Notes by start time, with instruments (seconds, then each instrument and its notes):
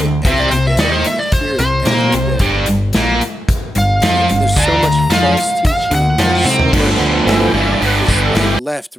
Already playing: picked electric bass D2
0.00 distorted electric guitar D3
0.25 picked electric bass C2, distorted electric guitar C3 C4, electric slide guitar E5, kick, closed hi-hat
0.39 electric slide guitar D5
0.51 picked electric bass C2, distorted electric guitar C3, electric slide guitar C5, closed hi-hat
0.67 electric slide guitar E5
0.77 picked electric bass D#2, distorted electric guitar D#3 D#4, electric slide guitar D5, snare, closed hi-hat
0.92 electric slide guitar C5
1.04 electric slide guitar E5, snare, closed hi-hat
1.19 electric slide guitar D5
1.32 electric slide guitar C5, kick, closed hi-hat
1.59 picked electric bass C2, distorted electric guitar C3, electric slide guitar C5, closed hi-hat
1.85 picked electric bass A#2, distorted electric guitar A#3 A#4, snare, closed hi-hat
2.12 picked electric bass C2, distorted electric guitar C3, closed hi-hat
2.39 picked electric bass G1, distorted electric guitar G2 G3, kick, closed hi-hat
2.66 picked electric bass G1, distorted electric guitar G2, closed hi-hat
2.93 picked electric bass A#1, distorted electric guitar A#2 A#3, snare, closed hi-hat
3.21 closed hi-hat
3.49 kick, closed hi-hat
3.75 picked electric bass G1, distorted electric guitar G2, electric slide guitar F5, closed hi-hat
4.02 picked electric bass F2, distorted electric guitar F3 F4, snare, closed hi-hat
4.29 picked electric bass G1, distorted electric guitar G2, closed hi-hat
4.56 picked electric bass D2, distorted electric guitar D3 D4, electric slide guitar A#5, kick, closed hi-hat
4.83 picked electric bass D2, distorted electric guitar D3, closed hi-hat
5.10 picked electric bass F2, distorted electric guitar F3 F4, electric slide guitar F5, snare, closed hi-hat
5.37 closed hi-hat
5.65 electric slide guitar F5, kick, closed hi-hat
5.91 picked electric bass D2, distorted electric guitar D3, electric slide guitar F#5, closed hi-hat
6.18 picked electric bass F2, distorted electric guitar F3 F4, snare, closed hi-hat
6.44 picked electric bass C3, distorted electric guitar C4 C5, snare
6.59 floor tom
6.72 picked electric bass G1, distorted electric guitar G2 D3, tonewheel organ F3 A3 B3, kick, crash
6.99 picked electric bass D2, distorted electric guitar G2 D3
7.25 picked electric bass G1, distorted electric guitar G2 E3, tonewheel organ E5, snare, open hi-hat
7.45 tonewheel organ G5
7.53 picked electric bass G1, distorted electric guitar G2 E3
7.60 tonewheel organ E5
7.71 tonewheel organ D5
7.80 picked electric bass G1, distorted electric guitar G2 D3, open hi-hat
7.85 tonewheel organ B4
7.97 tonewheel organ D5
8.08 picked electric bass G1, distorted electric guitar G2 D3, kick
8.12 tonewheel organ B4
8.25 tonewheel organ A4
8.34 picked electric bass G1, distorted electric guitar G2 E3, snare, open hi-hat
8.40 tonewheel organ G4